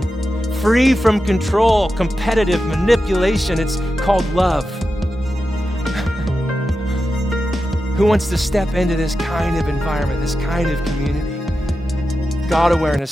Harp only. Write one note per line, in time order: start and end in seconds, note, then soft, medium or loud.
0.00 0.64 A#4 medium
0.00 1.80 C5 medium
0.65 2.77 A#4 medium
2.53 2.73 G#4 medium
2.73 5.00 G#4 medium
3.14 5.26 A#4 medium
3.98 5.96 C5 medium
5.85 6.06 A#4 medium
6.06 7.31 A#4 medium
6.49 8.47 C5 medium
7.32 9.44 A#4 medium
9.19 9.39 G#4 medium
9.39 11.67 G#4 medium
9.81 11.93 A#4 medium
10.64 12.62 C5 medium
12.51 12.72 A#4 medium
12.73 12.99 A#4 medium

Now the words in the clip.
Free from control, competitive manipulation. It's called love. Who wants to step into this kind of environment, this kind of community? God awareness,